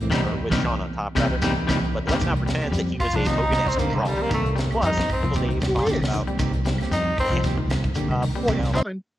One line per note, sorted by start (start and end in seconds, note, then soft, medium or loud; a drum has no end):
0.00 0.10 A#3 soft
0.00 0.11 C4 soft
0.00 closed hi-hat soft
0.09 0.22 C2 medium
0.09 0.20 C3 medium
0.09 0.20 D#3 medium
0.09 0.20 G3 medium
0.09 0.21 A#3 loud
0.09 0.21 C4 loud
0.09 0.21 D#4 medium
0.09 kick medium
0.09 low conga medium
0.09 claves loud
0.09 shekere medium
0.14 snare medium
0.50 0.61 C2 medium
0.50 0.60 C3 loud
0.50 0.59 D#3 loud
0.50 0.59 G3 medium
0.50 0.60 A#3 medium
0.50 0.60 C4 loud
0.50 0.60 D#4 medium
0.50 kick medium
0.50 snare medium
0.50 low conga medium
0.50 claves loud
0.50 shekere medium
1.15 1.27 C2 medium
1.15 1.25 C3 loud
1.15 1.25 D#3 medium
1.15 1.25 G3 medium
1.15 1.25 A#3 loud
1.15 1.26 C4 medium
1.15 1.25 D#4 loud
1.15 kick medium
1.15 snare medium
1.15 low conga medium
1.15 claves loud
1.15 shekere medium
1.41 1.53 C2 loud
1.41 1.51 C3 medium
1.41 1.51 D#3 medium
1.41 1.51 G3 loud
1.41 1.52 A#3 medium
1.41 1.51 C4 medium
1.41 1.51 D#4 loud
1.41 kick medium
1.41 snare medium
1.41 low conga loud
1.41 claves medium
1.41 shekere loud
1.67 1.79 C2 medium
1.67 1.77 C3 medium
1.67 1.77 D#3 medium
1.67 1.77 G3 medium
1.67 1.78 A#3 loud
1.67 1.78 C4 medium
1.67 1.78 D#4 medium
1.67 kick medium
1.67 snare medium
1.67 low conga loud
1.67 claves loud
1.67 shekere loud
2.07 2.18 C2 medium
2.07 2.16 C3 medium
2.07 2.16 D#3 medium
2.07 2.16 G3 medium
2.07 2.17 A#3 medium
2.07 2.17 C4 medium
2.07 2.17 D#4 medium
2.07 kick medium
2.07 snare medium
2.07 low conga loud
2.07 claves loud
2.07 shekere medium
2.20 2.61 C2 medium
2.20 2.41 D#3 medium
2.20 2.35 A#3 medium
2.20 2.34 G4 medium
2.20 muted clean electric guitar stroke medium
2.20 kick medium
2.20 closed hi-hat medium
2.20 claves medium
2.20 shekere medium
2.36 closed hi-hat soft
2.46 2.67 G3 medium
2.46 muted clean electric guitar stroke soft
2.46 snare medium
2.46 closed hi-hat medium
2.46 shekere soft
2.61 2.72 A#3 medium
2.61 2.72 C4 medium
2.61 2.72 G4 medium
2.61 closed hi-hat soft
2.61 claves medium
2.72 2.92 F2 medium
2.72 2.93 G3 medium
2.72 muted clean electric guitar stroke soft
2.72 closed hi-hat medium
2.72 shekere medium
3.00 3.17 F4 medium
3.00 kick medium
3.00 open hi-hat medium
3.00 claves medium
3.00 shekere soft
3.13 3.43 C2 medium
3.13 3.34 F3 medium
3.13 3.29 D4 medium
3.13 muted clean electric guitar stroke soft
3.13 closed hi-hat soft
3.25 3.40 D#3 medium
3.25 3.39 A#3 medium
3.25 3.40 C4 medium
3.25 3.69 D#4 loud
3.25 3.38 G4 medium
3.25 kick medium
3.25 snare soft
3.25 closed hi-hat medium
3.25 shekere medium
3.38 3.60 D#3 medium
3.38 muted clean electric guitar stroke soft
3.51 3.71 C2 medium
3.51 muted clean electric guitar stroke soft
3.51 snare medium
3.51 closed hi-hat soft
3.51 claves medium
3.51 shekere soft
3.66 3.81 C4 medium
3.66 kick medium
3.66 snare soft
3.66 closed hi-hat soft
3.77 3.98 D3 medium
3.77 3.92 D#3 medium
3.77 3.92 A#3 medium
3.77 3.96 A#3 medium
3.77 3.92 C4 medium
3.77 3.91 G4 medium
3.77 muted fingered electric bass stroke soft
3.77 closed hi-hat medium
3.77 shekere medium
3.92 4.12 C2 medium
3.92 4.09 D3 medium
3.92 muted clean electric guitar stroke soft
3.92 claves medium
4.03 4.15 D#3 medium
4.03 4.24 G3 medium
4.03 muted clean electric guitar stroke soft
4.03 open hi-hat medium
4.03 shekere soft
4.17 4.27 G3 medium
4.17 4.30 A#3 soft
4.17 4.31 C4 soft
4.17 4.31 G4 soft
4.22 4.32 A#3 medium
4.29 4.71 C2 medium
4.29 4.51 D#3 medium
4.29 4.45 D#3 medium
4.29 4.44 A#3 medium
4.29 4.44 C4 medium
4.29 4.44 G4 medium
4.29 kick medium
4.29 closed hi-hat medium
4.29 claves medium
4.29 shekere medium
4.34 4.49 A3 medium
4.45 muted clean electric guitar stroke soft
4.45 closed hi-hat soft
4.56 4.77 G3 medium
4.56 muted clean electric guitar stroke soft
4.56 snare medium
4.56 closed hi-hat soft
4.56 shekere soft
4.71 4.83 A#3 soft
4.71 4.82 C4 soft
4.71 4.83 G4 medium
4.71 closed hi-hat soft
4.71 claves medium
4.82 5.02 F2 medium
4.82 5.04 G3 medium
4.82 5.08 D#4 medium
4.82 closed hi-hat medium
4.82 shekere medium
4.98 kick medium
4.98 snare medium
4.98 closed hi-hat soft
5.08 kick medium
5.08 open hi-hat medium
5.08 claves medium
5.08 shekere soft
5.13 5.35 C4 medium
5.23 5.52 C2 medium
5.23 5.44 F3 medium
5.23 muted clean electric guitar stroke soft
5.23 closed hi-hat soft
5.34 5.49 D#3 medium
5.34 5.49 A#3 medium
5.34 5.48 C4 medium
5.34 5.48 G4 medium
5.34 kick medium
5.34 closed hi-hat medium
5.34 shekere medium
5.49 5.70 D#3 medium
5.49 muted clean electric guitar stroke soft
5.49 closed hi-hat soft
5.60 5.82 C2 medium
5.60 muted clean electric guitar stroke soft
5.60 kick medium
5.60 snare medium
5.60 closed hi-hat medium
5.60 claves medium
5.60 shekere soft
5.76 kick medium
5.76 snare soft
5.76 closed hi-hat soft
5.86 6.08 D3 medium
5.86 6.01 D#3 medium
5.86 6.01 A#3 medium
5.86 6.01 C4 medium
5.86 6.00 G4 medium
5.86 closed hi-hat medium
5.86 shekere medium
6.01 6.21 C2 medium
6.01 muted clean electric guitar stroke soft
6.01 snare medium
6.01 closed hi-hat soft
6.01 claves medium
6.13 6.25 D#3 medium
6.13 muted clean electric guitar stroke soft
6.13 closed hi-hat medium
6.13 shekere soft
6.27 6.37 G3 medium
6.27 6.39 A#3 soft
6.27 6.39 C4 soft
6.27 6.39 G4 soft
6.27 closed hi-hat soft
6.39 6.79 C2 medium
6.39 6.60 D#3 medium
6.39 6.53 D#3 medium
6.39 6.54 A#3 medium
6.39 6.53 C4 medium
6.39 6.53 G4 medium
6.39 kick medium
6.39 closed hi-hat medium
6.39 claves medium
6.39 shekere medium
6.53 muted clean electric guitar stroke soft
6.53 closed hi-hat soft
6.65 6.86 G3 medium
6.65 muted clean electric guitar stroke soft
6.65 snare medium
6.65 closed hi-hat medium
6.65 shekere soft
6.78 6.93 A#3 soft
6.78 6.93 C4 soft
6.78 6.92 G4 medium
6.78 snare soft
6.78 closed hi-hat soft
6.78 claves medium
6.91 7.11 F2 medium
6.91 7.12 G3 medium
6.91 7.17 D#4 medium
6.91 snare soft
6.91 closed hi-hat medium
6.91 shekere medium
7.17 7.35 C4 medium
7.17 kick medium
7.17 open hi-hat medium
7.17 claves medium
7.17 shekere soft
7.30 7.60 C2 medium
7.30 7.52 F3 medium
7.30 muted clean electric guitar stroke soft
7.30 closed hi-hat soft
7.43 7.59 D#3 medium
7.43 7.59 A#3 medium
7.43 7.59 C4 medium
7.43 7.59 G4 medium
7.43 kick medium
7.43 snare soft
7.43 closed hi-hat medium
7.43 shekere medium
7.58 7.78 D#3 medium
7.58 muted clean electric guitar stroke soft
7.67 7.88 C2 medium
7.67 muted clean electric guitar stroke soft
7.67 snare medium
7.67 closed hi-hat medium
7.67 claves medium
7.67 shekere soft
7.84 kick medium
7.84 closed hi-hat soft
7.94 8.17 D3 medium
7.94 8.10 D#3 medium
7.94 8.10 A#3 medium
7.94 8.10 G4 medium
7.94 muted fingered electric bass stroke soft
7.94 muted clean electric guitar stroke medium
7.94 closed hi-hat medium
7.94 shekere medium
8.08 8.29 C2 medium
8.08 muted clean electric guitar stroke soft
8.08 claves medium
8.22 8.34 D#3 medium
8.22 muted clean electric guitar stroke soft
8.22 open hi-hat medium
8.22 shekere soft
8.36 8.45 G3 medium
8.36 8.49 A#3 soft
8.36 8.49 C4 soft
8.48 8.83 C2 medium
8.48 8.69 D#3 medium
8.48 8.63 D#3 medium
8.48 8.63 A#3 medium
8.48 8.62 C4 medium
8.48 8.62 G4 medium
8.48 kick medium
8.48 closed hi-hat medium
8.48 claves medium
8.48 shekere medium
8.63 muted clean electric guitar stroke soft
8.63 snare soft
8.63 closed hi-hat soft
8.74 8.83 G3 medium
8.74 8.83 C4 medium
8.74 muted clean electric guitar stroke soft
8.74 snare medium
8.74 closed hi-hat soft
8.74 shekere soft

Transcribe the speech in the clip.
or with Shawn on top, rather, but let's not pretend that he was a Hogan esque draw. Plus, Uncle Dave Who talks is? about. Yeah. Uh, pl- Well, he's well, coming.